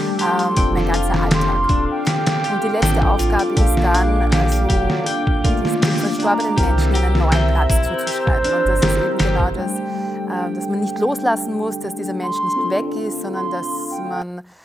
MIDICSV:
0, 0, Header, 1, 7, 480
1, 0, Start_track
1, 0, Tempo, 750000
1, 366, Time_signature, 4, 2, 24, 8
1, 9100, End_track
2, 0, Start_track
2, 0, Title_t, "Flute"
2, 0, Program_c, 0, 73
2, 135, Note_on_c, 0, 84, 93
2, 459, Note_off_c, 0, 84, 0
2, 856, Note_on_c, 0, 84, 93
2, 1180, Note_off_c, 0, 84, 0
2, 1224, Note_on_c, 0, 79, 98
2, 2201, Note_off_c, 0, 79, 0
2, 2295, Note_on_c, 0, 77, 97
2, 2725, Note_off_c, 0, 77, 0
2, 2777, Note_on_c, 0, 77, 88
2, 3101, Note_off_c, 0, 77, 0
2, 3989, Note_on_c, 0, 82, 95
2, 4306, Note_off_c, 0, 82, 0
2, 4703, Note_on_c, 0, 76, 90
2, 5023, Note_off_c, 0, 76, 0
2, 5066, Note_on_c, 0, 72, 99
2, 6042, Note_off_c, 0, 72, 0
2, 6140, Note_on_c, 0, 79, 76
2, 6568, Note_off_c, 0, 79, 0
2, 6615, Note_on_c, 0, 79, 79
2, 6939, Note_off_c, 0, 79, 0
2, 7827, Note_on_c, 0, 84, 73
2, 8145, Note_off_c, 0, 84, 0
2, 8542, Note_on_c, 0, 84, 76
2, 8863, Note_off_c, 0, 84, 0
2, 8902, Note_on_c, 0, 79, 81
2, 9100, Note_off_c, 0, 79, 0
2, 9100, End_track
3, 0, Start_track
3, 0, Title_t, "Analog synth pad"
3, 0, Program_c, 1, 89
3, 0, Note_on_c, 1, 69, 80
3, 0, Note_on_c, 1, 79, 71
3, 0, Note_on_c, 1, 86, 88
3, 347, Note_off_c, 1, 86, 0
3, 348, Note_off_c, 1, 79, 0
3, 376, Note_on_c, 1, 77, 74
3, 378, Note_on_c, 1, 86, 90
3, 2261, Note_off_c, 1, 69, 0
3, 2272, Note_off_c, 1, 77, 0
3, 2287, Note_on_c, 1, 62, 81
3, 2287, Note_on_c, 1, 77, 75
3, 4187, Note_off_c, 1, 62, 0
3, 4187, Note_off_c, 1, 77, 0
3, 4187, Note_off_c, 1, 86, 0
3, 4201, Note_on_c, 1, 72, 76
3, 4201, Note_on_c, 1, 88, 92
3, 4203, Note_on_c, 1, 82, 79
3, 6104, Note_off_c, 1, 72, 0
3, 6105, Note_off_c, 1, 88, 0
3, 6106, Note_off_c, 1, 82, 0
3, 6118, Note_on_c, 1, 79, 81
3, 6120, Note_on_c, 1, 69, 67
3, 6125, Note_on_c, 1, 62, 67
3, 8023, Note_off_c, 1, 79, 0
3, 8049, Note_on_c, 1, 77, 85
3, 9100, Note_off_c, 1, 62, 0
3, 9100, Note_off_c, 1, 69, 0
3, 9100, Note_off_c, 1, 77, 0
3, 9100, End_track
4, 0, Start_track
4, 0, Title_t, "Clean electric guitar"
4, 0, Program_c, 2, 27
4, 0, Note_on_c, 2, 67, 77
4, 113, Note_off_c, 2, 67, 0
4, 120, Note_on_c, 2, 67, 108
4, 266, Note_off_c, 2, 67, 0
4, 365, Note_on_c, 2, 79, 76
4, 594, Note_off_c, 2, 79, 0
4, 601, Note_on_c, 2, 65, 74
4, 832, Note_off_c, 2, 65, 0
4, 843, Note_on_c, 2, 67, 74
4, 987, Note_off_c, 2, 67, 0
4, 1084, Note_on_c, 2, 62, 79
4, 1314, Note_off_c, 2, 62, 0
4, 1322, Note_on_c, 2, 67, 76
4, 1553, Note_off_c, 2, 67, 0
4, 1566, Note_on_c, 2, 67, 97
4, 1709, Note_off_c, 2, 67, 0
4, 1803, Note_on_c, 2, 79, 76
4, 2033, Note_off_c, 2, 79, 0
4, 2041, Note_on_c, 2, 65, 76
4, 2272, Note_off_c, 2, 65, 0
4, 2282, Note_on_c, 2, 67, 78
4, 2427, Note_off_c, 2, 67, 0
4, 2524, Note_on_c, 2, 62, 75
4, 2754, Note_off_c, 2, 62, 0
4, 2760, Note_on_c, 2, 67, 79
4, 2992, Note_off_c, 2, 67, 0
4, 2999, Note_on_c, 2, 67, 102
4, 3145, Note_off_c, 2, 67, 0
4, 3241, Note_on_c, 2, 79, 78
4, 3472, Note_off_c, 2, 79, 0
4, 3482, Note_on_c, 2, 65, 78
4, 3713, Note_off_c, 2, 65, 0
4, 3723, Note_on_c, 2, 67, 76
4, 3867, Note_off_c, 2, 67, 0
4, 3961, Note_on_c, 2, 62, 76
4, 4192, Note_off_c, 2, 62, 0
4, 4201, Note_on_c, 2, 67, 80
4, 4432, Note_off_c, 2, 67, 0
4, 4440, Note_on_c, 2, 67, 111
4, 4586, Note_off_c, 2, 67, 0
4, 4686, Note_on_c, 2, 79, 76
4, 4915, Note_off_c, 2, 79, 0
4, 4925, Note_on_c, 2, 64, 74
4, 5154, Note_off_c, 2, 64, 0
4, 5163, Note_on_c, 2, 67, 84
4, 5307, Note_off_c, 2, 67, 0
4, 5405, Note_on_c, 2, 62, 76
4, 5634, Note_off_c, 2, 62, 0
4, 5643, Note_on_c, 2, 67, 80
4, 5873, Note_off_c, 2, 67, 0
4, 5880, Note_on_c, 2, 67, 108
4, 6026, Note_off_c, 2, 67, 0
4, 9100, End_track
5, 0, Start_track
5, 0, Title_t, "Tine electric piano"
5, 0, Program_c, 3, 4
5, 0, Control_c, 3, 64, 127
5, 0, Note_on_c, 3, 55, 80
5, 0, Note_on_c, 3, 57, 67
5, 0, Note_on_c, 3, 62, 70
5, 0, Note_on_c, 3, 67, 85
5, 336, Note_off_c, 3, 55, 0
5, 340, Note_off_c, 3, 57, 0
5, 342, Note_off_c, 3, 62, 0
5, 345, Note_off_c, 3, 67, 0
5, 362, Note_on_c, 3, 60, 99
5, 369, Note_on_c, 3, 62, 91
5, 374, Note_on_c, 3, 65, 86
5, 376, Control_c, 3, 64, 0
5, 378, Note_on_c, 3, 69, 112
5, 490, Control_c, 3, 64, 127
5, 1777, Note_off_c, 3, 60, 0
5, 1780, Note_off_c, 3, 62, 0
5, 1783, Note_off_c, 3, 65, 0
5, 1785, Note_off_c, 3, 69, 0
5, 1806, Note_on_c, 3, 60, 78
5, 1808, Note_on_c, 3, 62, 69
5, 1809, Note_on_c, 3, 65, 71
5, 1813, Note_on_c, 3, 69, 88
5, 2259, Note_off_c, 3, 60, 0
5, 2260, Note_off_c, 3, 62, 0
5, 2261, Note_off_c, 3, 65, 0
5, 2263, Note_off_c, 3, 69, 0
5, 2278, Note_on_c, 3, 58, 84
5, 2287, Note_on_c, 3, 62, 77
5, 2290, Note_on_c, 3, 65, 74
5, 2294, Control_c, 3, 64, 0
5, 2294, Note_on_c, 3, 69, 90
5, 2403, Control_c, 3, 64, 127
5, 3455, Note_off_c, 3, 58, 0
5, 3459, Note_off_c, 3, 62, 0
5, 3461, Note_off_c, 3, 65, 0
5, 3463, Note_off_c, 3, 69, 0
5, 3482, Note_on_c, 3, 58, 83
5, 3488, Note_on_c, 3, 62, 74
5, 3494, Note_on_c, 3, 65, 79
5, 3497, Note_on_c, 3, 57, 89
5, 4177, Note_off_c, 3, 58, 0
5, 4180, Note_off_c, 3, 62, 0
5, 4183, Note_off_c, 3, 65, 0
5, 4185, Note_off_c, 3, 57, 0
5, 4204, Note_on_c, 3, 60, 92
5, 4208, Note_on_c, 3, 64, 90
5, 4214, Note_on_c, 3, 67, 90
5, 4215, Control_c, 3, 64, 0
5, 4221, Note_on_c, 3, 70, 107
5, 4321, Control_c, 3, 64, 127
5, 5618, Note_off_c, 3, 60, 0
5, 5620, Note_off_c, 3, 64, 0
5, 5623, Note_off_c, 3, 67, 0
5, 5627, Note_off_c, 3, 70, 0
5, 5644, Note_on_c, 3, 60, 77
5, 5649, Note_on_c, 3, 64, 71
5, 5651, Note_on_c, 3, 67, 70
5, 5653, Note_on_c, 3, 70, 86
5, 6098, Note_off_c, 3, 60, 0
5, 6100, Note_off_c, 3, 64, 0
5, 6102, Note_off_c, 3, 67, 0
5, 6102, Note_off_c, 3, 70, 0
5, 6118, Note_on_c, 3, 55, 66
5, 6123, Note_on_c, 3, 57, 55
5, 6127, Note_on_c, 3, 62, 56
5, 6134, Control_c, 3, 64, 0
5, 6134, Note_on_c, 3, 67, 68
5, 6257, Control_c, 3, 64, 127
5, 8015, Note_off_c, 3, 55, 0
5, 8017, Note_off_c, 3, 57, 0
5, 8020, Note_off_c, 3, 62, 0
5, 8023, Note_off_c, 3, 67, 0
5, 8038, Note_on_c, 3, 60, 66
5, 8044, Note_on_c, 3, 62, 56
5, 8049, Note_on_c, 3, 65, 56
5, 8055, Control_c, 3, 64, 0
5, 8056, Note_on_c, 3, 69, 74
5, 8179, Control_c, 3, 64, 127
5, 9100, Note_off_c, 3, 60, 0
5, 9100, Note_off_c, 3, 62, 0
5, 9100, Note_off_c, 3, 65, 0
5, 9100, Note_off_c, 3, 69, 0
5, 9100, End_track
6, 0, Start_track
6, 0, Title_t, "Sub bass"
6, 0, Program_c, 4, 38
6, 365, Note_on_c, 4, 29, 99
6, 1064, Note_off_c, 4, 29, 0
6, 1084, Note_on_c, 4, 26, 91
6, 1197, Note_off_c, 4, 26, 0
6, 1801, Note_on_c, 4, 33, 99
6, 2017, Note_off_c, 4, 33, 0
6, 2044, Note_on_c, 4, 33, 87
6, 2157, Note_off_c, 4, 33, 0
6, 2287, Note_on_c, 4, 34, 99
6, 2985, Note_off_c, 4, 34, 0
6, 3007, Note_on_c, 4, 29, 87
6, 3118, Note_off_c, 4, 29, 0
6, 4211, Note_on_c, 4, 36, 106
6, 4907, Note_off_c, 4, 36, 0
6, 4927, Note_on_c, 4, 34, 85
6, 5038, Note_off_c, 4, 34, 0
6, 5534, Note_on_c, 4, 31, 87
6, 5634, Note_off_c, 4, 31, 0
6, 5646, Note_on_c, 4, 31, 78
6, 5758, Note_off_c, 4, 31, 0
6, 5885, Note_on_c, 4, 31, 90
6, 6098, Note_off_c, 4, 31, 0
6, 9100, End_track
7, 0, Start_track
7, 0, Title_t, "Drums"
7, 122, Note_on_c, 9, 42, 68
7, 186, Note_off_c, 9, 42, 0
7, 250, Note_on_c, 9, 42, 40
7, 314, Note_off_c, 9, 42, 0
7, 362, Note_on_c, 9, 42, 90
7, 365, Note_on_c, 9, 36, 109
7, 426, Note_off_c, 9, 42, 0
7, 429, Note_off_c, 9, 36, 0
7, 495, Note_on_c, 9, 38, 36
7, 559, Note_off_c, 9, 38, 0
7, 601, Note_on_c, 9, 42, 65
7, 665, Note_off_c, 9, 42, 0
7, 729, Note_on_c, 9, 38, 52
7, 793, Note_off_c, 9, 38, 0
7, 838, Note_on_c, 9, 42, 86
7, 841, Note_on_c, 9, 38, 121
7, 902, Note_off_c, 9, 42, 0
7, 905, Note_off_c, 9, 38, 0
7, 1082, Note_on_c, 9, 42, 65
7, 1084, Note_on_c, 9, 36, 102
7, 1146, Note_off_c, 9, 42, 0
7, 1148, Note_off_c, 9, 36, 0
7, 1323, Note_on_c, 9, 42, 77
7, 1326, Note_on_c, 9, 38, 99
7, 1387, Note_off_c, 9, 42, 0
7, 1390, Note_off_c, 9, 38, 0
7, 1450, Note_on_c, 9, 42, 75
7, 1453, Note_on_c, 9, 38, 101
7, 1514, Note_off_c, 9, 42, 0
7, 1517, Note_off_c, 9, 38, 0
7, 1563, Note_on_c, 9, 42, 69
7, 1627, Note_off_c, 9, 42, 0
7, 1806, Note_on_c, 9, 42, 90
7, 1809, Note_on_c, 9, 38, 123
7, 1870, Note_off_c, 9, 42, 0
7, 1873, Note_off_c, 9, 38, 0
7, 1932, Note_on_c, 9, 36, 94
7, 1996, Note_off_c, 9, 36, 0
7, 2043, Note_on_c, 9, 42, 70
7, 2107, Note_off_c, 9, 42, 0
7, 2171, Note_on_c, 9, 42, 43
7, 2235, Note_off_c, 9, 42, 0
7, 2283, Note_on_c, 9, 42, 88
7, 2285, Note_on_c, 9, 36, 114
7, 2347, Note_off_c, 9, 42, 0
7, 2349, Note_off_c, 9, 36, 0
7, 2414, Note_on_c, 9, 38, 56
7, 2478, Note_off_c, 9, 38, 0
7, 2525, Note_on_c, 9, 42, 67
7, 2589, Note_off_c, 9, 42, 0
7, 2765, Note_on_c, 9, 42, 94
7, 2768, Note_on_c, 9, 38, 122
7, 2829, Note_off_c, 9, 42, 0
7, 2832, Note_off_c, 9, 38, 0
7, 2892, Note_on_c, 9, 42, 41
7, 2956, Note_off_c, 9, 42, 0
7, 3007, Note_on_c, 9, 36, 94
7, 3007, Note_on_c, 9, 42, 72
7, 3071, Note_off_c, 9, 36, 0
7, 3071, Note_off_c, 9, 42, 0
7, 3134, Note_on_c, 9, 38, 52
7, 3198, Note_off_c, 9, 38, 0
7, 3241, Note_on_c, 9, 42, 85
7, 3305, Note_off_c, 9, 42, 0
7, 3373, Note_on_c, 9, 36, 88
7, 3437, Note_off_c, 9, 36, 0
7, 3485, Note_on_c, 9, 42, 66
7, 3486, Note_on_c, 9, 36, 95
7, 3549, Note_off_c, 9, 42, 0
7, 3550, Note_off_c, 9, 36, 0
7, 3616, Note_on_c, 9, 38, 44
7, 3680, Note_off_c, 9, 38, 0
7, 3727, Note_on_c, 9, 46, 89
7, 3730, Note_on_c, 9, 38, 120
7, 3791, Note_off_c, 9, 46, 0
7, 3794, Note_off_c, 9, 38, 0
7, 3967, Note_on_c, 9, 42, 66
7, 4031, Note_off_c, 9, 42, 0
7, 4096, Note_on_c, 9, 42, 43
7, 4160, Note_off_c, 9, 42, 0
7, 4209, Note_on_c, 9, 36, 103
7, 4209, Note_on_c, 9, 42, 88
7, 4273, Note_off_c, 9, 36, 0
7, 4273, Note_off_c, 9, 42, 0
7, 4340, Note_on_c, 9, 38, 36
7, 4404, Note_off_c, 9, 38, 0
7, 4449, Note_on_c, 9, 42, 65
7, 4513, Note_off_c, 9, 42, 0
7, 4577, Note_on_c, 9, 38, 52
7, 4641, Note_off_c, 9, 38, 0
7, 4684, Note_on_c, 9, 42, 87
7, 4687, Note_on_c, 9, 38, 127
7, 4748, Note_off_c, 9, 42, 0
7, 4751, Note_off_c, 9, 38, 0
7, 4925, Note_on_c, 9, 42, 71
7, 4926, Note_on_c, 9, 36, 95
7, 4989, Note_off_c, 9, 42, 0
7, 4990, Note_off_c, 9, 36, 0
7, 5166, Note_on_c, 9, 42, 89
7, 5230, Note_off_c, 9, 42, 0
7, 5294, Note_on_c, 9, 36, 95
7, 5358, Note_off_c, 9, 36, 0
7, 5404, Note_on_c, 9, 42, 67
7, 5468, Note_off_c, 9, 42, 0
7, 5646, Note_on_c, 9, 42, 86
7, 5650, Note_on_c, 9, 38, 112
7, 5710, Note_off_c, 9, 42, 0
7, 5714, Note_off_c, 9, 38, 0
7, 5884, Note_on_c, 9, 42, 77
7, 5887, Note_on_c, 9, 38, 107
7, 5948, Note_off_c, 9, 42, 0
7, 5951, Note_off_c, 9, 38, 0
7, 6013, Note_on_c, 9, 36, 81
7, 6077, Note_off_c, 9, 36, 0
7, 9100, End_track
0, 0, End_of_file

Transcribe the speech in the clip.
ähm, mein ganzer Alltag. Und die letzte Aufgabe ist dann, also die, dem verstorbenen Menschen einen neuen Platz zuzuschreiben. Und das ist eben genau das, äh, dass man nicht loslassen muss, dass dieser Mensch nicht weg ist, sondern dass man